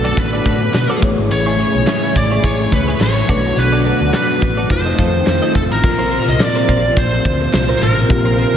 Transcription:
Already playing: B1 B2 D3 F#3 A3 B3 D4 F#4 B4
0.04 F#4 A4 D5
0.17 A1 B4, kick, closed hi-hat
0.33 F#4 A4 D5
0.46 A2 F#4 A4 D5, kick, closed hi-hat
0.62 muted clean electric guitar stroke
0.74 B2, muted clean electric guitar stroke, snare, clap, closed hi-hat
0.90 F#4 A4 D5
1.01 A1 A2 C#3 E3 A3 E4 G#4 C#5, muted clean electric guitar stroke, kick, closed hi-hat
1.18 G#1, muted clean electric guitar stroke, closed hi-hat
1.31 A1 C#5, muted clean electric guitar stroke, closed hi-hat
1.46 E4 G#4 C#5
1.59 E4 G#4 C#5, closed hi-hat
1.74 B1, muted clean electric guitar stroke
1.87 E4 G#4 C#5, snare, clap, closed hi-hat
2.03 muted clean electric guitar stroke
2.15 A1 D5, muted clean electric guitar stroke, kick, closed hi-hat
2.31 E4 G#4 C#5
2.44 A1 E4 G#4 C#5, kick, closed hi-hat
2.59 muted clean electric guitar stroke, closed hi-hat
2.72 C#2 B4, muted clean electric guitar stroke, kick, closed hi-hat
2.88 E4 G#4 C#5
3.00 A1 C#5, muted clean electric guitar stroke, snare, clap, closed hi-hat
3.16 muted clean electric guitar stroke
3.28 B1 B2 D3 F#3 A3 B3 D4 F#4 A4 B4 D5, kick, closed hi-hat
3.44 muted clean electric guitar stroke, closed hi-hat
3.57 B1 B4, muted clean electric guitar stroke, closed hi-hat
3.72 F#4 A4 D5
3.85 F#4 A4 D5, closed hi-hat
4.01 D2, muted clean electric guitar stroke
4.13 F#4 A4 B4 D5, snare, clap, closed hi-hat
4.29 muted clean electric guitar stroke
4.41 A1, muted clean electric guitar stroke, kick, clap, closed hi-hat
4.57 F#4 A4 D5
4.69 F1 D#3 F3 A3 C4 D#4 F4 C5, muted clean electric guitar stroke, kick, closed hi-hat
4.86 F4 A4 D#5, closed hi-hat
4.98 F2 F4 A4 D#5, kick, closed hi-hat
5.14 muted clean electric guitar stroke
5.26 F2, muted clean electric guitar stroke, snare, clap, closed hi-hat
5.42 F4 A4 D#5
5.55 F1 A4, muted clean electric guitar stroke, kick, open hi-hat
5.71 A1 A#4, muted clean electric guitar stroke, closed hi-hat
5.82 A#1 A#2 C3 F3 C4 F4 A#4, muted clean electric guitar stroke, kick, crash
5.99 F4 A#4 C5, closed hi-hat
6.11 F4 A#4 C5, closed hi-hat
6.27 C2 D#5, muted clean electric guitar stroke
6.40 D5, muted clean electric guitar stroke, snare, clap, closed hi-hat, tambourine
6.55 F4 A#4 C5
6.68 A#1 F4 A#4 C5, kick, closed hi-hat
6.84 muted clean electric guitar stroke
6.97 A#1 C5, muted clean electric guitar stroke, kick, closed hi-hat
7.12 muted clean electric guitar stroke
7.25 D2, kick, closed hi-hat
7.41 muted clean electric guitar stroke, closed hi-hat
7.53 C2, muted clean electric guitar stroke, snare, clap, closed hi-hat, tambourine
7.69 F4 A#4 C5
7.81 A1 F4 A#4 C5, closed hi-hat
7.97 muted clean electric guitar stroke
8.09 A#1 A#2 C4 F4 G4, muted clean electric guitar stroke, kick, closed hi-hat
8.25 F4 A#4 C5, closed hi-hat
8.38 F4 A#4 C5, closed hi-hat

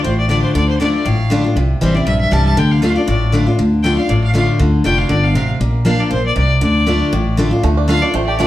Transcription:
0.04 A1 A2 C5
0.18 D5
0.29 D3 A3 D4 F4 D5
0.42 C5
0.55 D2 D3 D5
0.69 C5
0.80 D3 A3 D4 F4 D5
0.95 D5
1.05 A1 A2 F5
1.30 D3 A3 D4 F4
1.44 D4 F4
1.56 C2 C3
1.81 A1 E3 G3 C4 E4 C5
1.94 C4 E4 D5
2.06 A#1 G2 E5
2.21 E5
2.31 C2 E3 G3 C4 E4 A5
2.45 A5
2.57 D2 D3 G5
2.71 F5
2.82 D3 A3 D4 F4 F5
2.96 D4 F4 D5
3.08 A1 A2 D5
3.32 D3 A3 D4 F4
3.46 D4 F4
3.58 D2 D3
3.83 D3 A3 D4 F4 G5
3.97 D4 F4 F5
4.09 A1 A2 D5
4.24 F5
4.34 D3 A3 D4 F4 F5
4.59 D2 D3
4.84 F1 D3 A3 D4 F4 G5
4.98 F5
5.09 G1 D3 D5
5.24 F5
5.35 A1 C3 F5
5.60 A#1 A#2
5.85 F3 A#3 D4 F4 F5
6.00 D5
6.11 A#1 A#2 C5
6.26 D5
6.36 C2 C3 D5
6.61 D2 D3 D5
6.86 D3 A3 D4 F4
7.13 A1 A2
7.37 D3 A3 D4 F4
7.51 D4 F4
7.63 D2 D3 A3
7.77 D4
7.88 D3 A3 D4 F4 F5
8.02 D4 F4 D5
8.14 A1 A2 A3 C5
8.27 G4 D5
8.38 D3 A3 D4 F4 D5

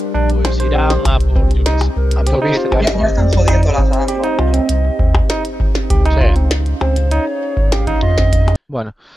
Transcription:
Already playing: G3 D4 G4 A#4
0.14 A#1 D4
0.30 closed hi-hat
0.45 C5, snare, closed hi-hat, percussion blips
0.60 C5, closed hi-hat
0.75 C4
0.90 C5, snare, closed hi-hat
1.05 C2 C4, kick, closed hi-hat, percussion blips
1.21 closed hi-hat
1.34 C4 C5, kick
1.51 closed hi-hat
1.66 D#4, snare, closed hi-hat
1.81 closed hi-hat, percussion blips
1.96 C2 A#4
2.11 closed hi-hat
2.27 G4 C5, closed hi-hat
2.42 D#4
2.57 F4
2.72 G1 C4, kick, percussion blips
2.86 D#4 D#5, snare, closed hi-hat
3.02 kick
3.17 F2 C4 D5
3.33 kick, snare, closed hi-hat
3.48 D#4, kick, closed hi-hat, percussion blips
3.63 closed hi-hat
3.78 C5, kick
3.93 closed hi-hat
4.08 G4 C5, closed hi-hat
4.24 D#4, closed hi-hat
4.39 C2 F4 D#5, percussion blips
4.54 C4, closed hi-hat
4.69 C2, closed hi-hat
4.99 D#2 C4, kick
5.15 kick, percussion blips
5.30 D#4, snare, closed hi-hat
5.45 closed hi-hat
5.60 kick
5.75 snare
5.90 C#2 C#4 G4, kick, closed hi-hat
6.03 D#4 G#4, closed hi-hat, percussion blips
6.21 F4 F5, kick
6.36 C4, closed hi-hat
6.51 snare, closed hi-hat
6.66 closed hi-hat
6.81 C#2 C4 C5, percussion blips
6.96 closed hi-hat
7.11 D#4 C#5, closed hi-hat
7.57 G#1, kick
7.72 G4 F5, snare, closed hi-hat, percussion blips
7.87 D#4, kick, closed hi-hat
8.02 F2 D#5
8.18 C4, kick, snare
8.33 kick, closed hi-hat
8.48 closed hi-hat, percussion blips

